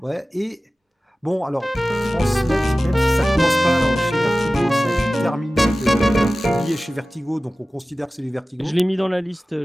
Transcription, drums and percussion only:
1.75 high conga soft
1.75 long guiro medium
1.75 claves medium
1.90 high conga soft
2.05 high conga medium
2.05 short guiro medium
2.19 high conga medium
2.19 short guiro medium
2.19 claves medium
2.34 high conga soft
2.34 long guiro medium
2.49 high conga soft
2.63 high conga medium
2.63 short guiro medium
2.63 claves medium
2.78 high conga medium
2.78 short guiro medium
2.93 long guiro medium
3.08 high conga soft
3.22 high conga medium
3.22 short guiro medium
3.22 claves medium
3.37 high conga soft
3.37 short guiro medium
3.52 high conga soft
3.52 long guiro medium
3.67 high conga soft
3.67 claves medium
3.81 high conga medium
3.81 short guiro medium
3.96 short guiro medium
4.10 high conga soft
4.10 long guiro medium
4.10 claves medium
4.25 high conga soft
4.39 high conga medium
4.39 short guiro medium
4.54 high conga medium
4.54 short guiro medium
4.54 claves medium
4.69 high conga soft
4.69 long guiro medium
4.84 high conga soft
4.98 high conga medium
4.98 short guiro medium
4.98 claves medium
5.12 high conga medium
5.12 short guiro medium
5.56 high conga medium
5.56 long guiro medium
5.56 claves medium
5.86 high conga medium
5.86 long guiro medium
5.86 claves medium
6.00 high conga medium
6.00 long guiro medium
6.00 claves medium
6.15 high conga loud
6.15 long guiro medium
6.15 claves medium
6.44 low conga medium
6.44 long guiro medium
6.44 claves medium

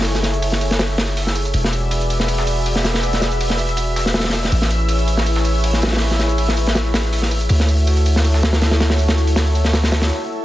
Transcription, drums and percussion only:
0.01 snare medium
0.01 open hi-hat medium
0.05 open hi-hat medium
0.05 tambourine medium
0.15 snare soft
0.15 closed hi-hat soft
0.23 snare soft
0.23 open hi-hat medium
0.23 tambourine medium
0.34 closed hi-hat soft
0.42 open hi-hat medium
0.42 tambourine medium
0.52 snare soft
0.61 open hi-hat medium
0.61 tambourine medium
0.71 snare soft
0.71 closed hi-hat soft
0.79 snare medium
0.79 open hi-hat medium
0.79 tambourine medium
0.98 snare medium
0.98 snare soft
0.98 open hi-hat medium
0.98 tambourine medium
1.17 open hi-hat medium
1.17 open hi-hat soft
1.27 snare soft
1.35 open hi-hat medium
1.35 tambourine medium
1.45 closed hi-hat soft
1.54 open hi-hat medium
1.54 tambourine medium
1.64 snare soft
1.73 open hi-hat medium
1.73 tambourine medium
1.91 open hi-hat medium
1.91 tambourine medium
2.01 closed hi-hat soft
2.10 open hi-hat medium
2.10 tambourine medium
2.20 snare soft
2.28 open hi-hat medium
2.28 tambourine medium
2.38 snare soft
2.47 open hi-hat medium
2.47 tambourine medium
2.66 open hi-hat medium
2.66 tambourine medium
2.75 snare soft
2.84 snare medium
2.84 open hi-hat medium
2.84 tambourine medium
2.94 snare soft
3.03 open hi-hat medium
3.03 tambourine medium
3.13 snare soft
3.13 closed hi-hat soft
3.22 snare soft
3.22 open hi-hat medium
3.22 tambourine medium
3.32 closed hi-hat soft
3.41 open hi-hat medium
3.41 tambourine medium
3.50 snare soft
3.58 open hi-hat medium
3.58 tambourine medium
3.69 closed hi-hat soft
3.77 open hi-hat medium
3.77 tambourine medium
3.96 snare soft
3.96 open hi-hat medium
3.96 tambourine medium
4.06 snare soft
4.14 snare medium
4.14 open hi-hat medium
4.20 snare medium
4.20 open hi-hat medium
4.24 snare medium
4.24 open hi-hat medium
4.29 snare medium
4.29 open hi-hat medium
4.33 snare soft
4.33 open hi-hat medium
4.33 tambourine medium
4.43 snare soft
4.43 closed hi-hat soft
4.52 open hi-hat medium
4.52 tambourine medium
4.62 snare soft
4.70 open hi-hat medium
4.70 tambourine medium
4.88 open hi-hat medium
4.88 tambourine medium
4.99 closed hi-hat soft
5.08 open hi-hat medium
5.08 tambourine medium
5.17 snare soft
5.26 open hi-hat medium
5.26 tambourine medium
5.36 snare soft
5.45 open hi-hat medium
5.45 tambourine medium
5.64 open hi-hat medium
5.64 tambourine medium
5.73 snare soft
5.82 snare medium
5.82 open hi-hat medium
5.82 tambourine medium
5.87 snare medium
5.87 open hi-hat medium
5.92 snare medium
5.92 open hi-hat medium
5.97 snare medium
5.97 open hi-hat medium
6.01 open hi-hat medium
6.01 tambourine medium
6.11 snare soft
6.11 closed hi-hat soft
6.19 snare soft
6.19 open hi-hat medium
6.19 tambourine medium
6.29 closed hi-hat soft
6.38 open hi-hat medium
6.38 tambourine medium
6.48 snare soft
6.57 open hi-hat medium
6.57 tambourine medium
6.67 snare soft
6.67 closed hi-hat soft
6.75 snare medium
6.75 open hi-hat medium
6.75 tambourine medium
6.94 snare medium
6.94 snare soft
6.94 open hi-hat medium
6.94 tambourine medium
7.13 open hi-hat medium
7.22 snare soft
7.31 open hi-hat medium
7.31 tambourine medium
7.41 closed hi-hat soft
7.49 open hi-hat medium
7.49 tambourine medium
7.60 snare soft
7.69 open hi-hat medium
7.69 tambourine medium
7.87 open hi-hat medium
7.87 tambourine medium
7.97 closed hi-hat soft
8.06 open hi-hat medium
8.06 tambourine medium
8.16 snare soft
8.24 open hi-hat medium
8.24 tambourine medium
8.34 snare soft
8.43 snare medium
8.43 open hi-hat medium
8.43 tambourine medium
8.53 snare loud
8.53 open hi-hat medium
8.62 snare medium
8.62 open hi-hat medium
8.62 tambourine medium
8.71 snare medium
8.71 open hi-hat medium
8.80 snare loud
8.80 open hi-hat medium
8.80 tambourine medium
8.90 snare medium
8.90 open hi-hat medium
8.99 open hi-hat medium
8.99 tambourine medium
9.09 snare medium
9.09 closed hi-hat soft
9.09 open hi-hat medium
9.18 tambourine medium
9.27 closed hi-hat soft
9.27 open hi-hat medium
9.36 snare medium
9.36 open hi-hat medium
9.36 tambourine medium
9.55 open hi-hat medium
9.55 tambourine medium
9.64 snare soft
9.64 closed hi-hat soft
9.73 snare medium
9.73 open hi-hat medium
9.73 tambourine medium
9.83 snare medium
9.83 open hi-hat medium
9.92 snare loud
9.92 snare soft
9.92 open hi-hat medium
9.92 tambourine medium
10.02 snare loud
10.02 open hi-hat medium

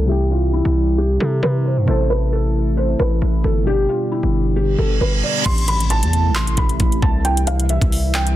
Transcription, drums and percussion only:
5.46 kick loud
5.46 closed hi-hat medium
5.46 crash loud
5.58 closed hi-hat medium
5.68 closed hi-hat medium
5.80 closed hi-hat medium
5.90 closed hi-hat medium
6.03 closed hi-hat medium
6.13 closed hi-hat medium
6.35 clap loud
6.35 closed hi-hat medium
6.47 closed hi-hat medium
6.57 kick loud
6.57 closed hi-hat medium
6.69 closed hi-hat medium
6.80 kick loud
6.80 closed hi-hat medium
6.92 closed hi-hat medium
7.02 kick loud
7.25 closed hi-hat medium
7.37 closed hi-hat medium
7.47 closed hi-hat medium
7.60 closed hi-hat medium
7.69 closed hi-hat medium
7.82 kick loud
7.82 closed hi-hat medium
7.92 open hi-hat medium
8.14 clap loud
8.14 closed hi-hat medium
8.27 closed hi-hat medium

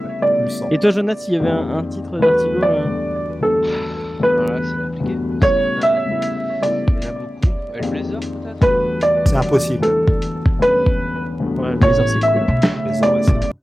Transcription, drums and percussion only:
5.42 kick loud
5.42 closed hi-hat medium
5.82 closed hi-hat medium
6.22 closed hi-hat medium
6.63 closed hi-hat medium
6.88 kick medium
7.02 closed hi-hat medium
7.42 kick medium
7.42 closed hi-hat medium
7.83 closed hi-hat medium
8.22 closed hi-hat medium
8.61 kick loud
8.61 closed hi-hat medium
9.01 closed hi-hat medium
9.26 kick medium
9.42 closed hi-hat medium
9.83 closed hi-hat medium
10.08 kick medium
10.22 closed hi-hat medium
10.46 kick loud
10.62 closed hi-hat medium
10.86 kick medium
11.82 kick loud
11.82 closed hi-hat medium
12.21 closed hi-hat medium
12.62 snare loud
12.62 closed hi-hat medium
13.03 closed hi-hat medium
13.28 kick loud
13.42 closed hi-hat medium

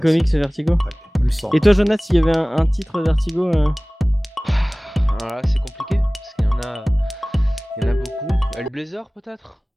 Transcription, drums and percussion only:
0.20 kick loud
0.20 claves medium
0.44 closed hi-hat medium
0.68 kick loud
0.80 claves medium
0.80 low woodblock medium
0.91 closed hi-hat medium
1.15 kick loud
1.39 closed hi-hat medium
1.39 claves medium
1.52 low woodblock medium
1.63 kick loud
1.87 closed hi-hat medium
1.99 claves medium
2.10 kick loud
2.23 low woodblock medium
2.34 closed hi-hat loud
2.58 kick loud
2.58 claves medium
2.82 closed hi-hat medium
2.94 low woodblock medium
3.06 kick loud
3.18 claves medium
3.29 closed hi-hat medium
3.53 kick loud
3.66 low woodblock medium
3.77 closed hi-hat medium
3.77 claves medium
4.01 kick loud
4.25 closed hi-hat medium
4.37 claves medium
4.37 low woodblock medium
4.48 kick loud
4.72 closed hi-hat medium
4.96 kick loud
4.96 claves medium
5.09 low woodblock medium
5.20 closed hi-hat medium
5.44 kick loud
5.56 claves medium
5.67 closed hi-hat medium
5.80 low woodblock medium
5.91 kick loud
6.15 closed hi-hat medium
6.15 claves medium
6.39 kick loud
6.52 low woodblock medium
6.63 closed hi-hat medium
6.75 claves medium
6.87 kick loud
7.10 closed hi-hat loud
7.23 low woodblock medium
7.34 kick loud
7.34 claves medium
7.58 closed hi-hat medium
7.82 kick loud
7.82 claves medium
8.06 closed hi-hat medium
8.29 kick loud
8.42 claves medium
8.42 low woodblock medium
8.53 closed hi-hat medium

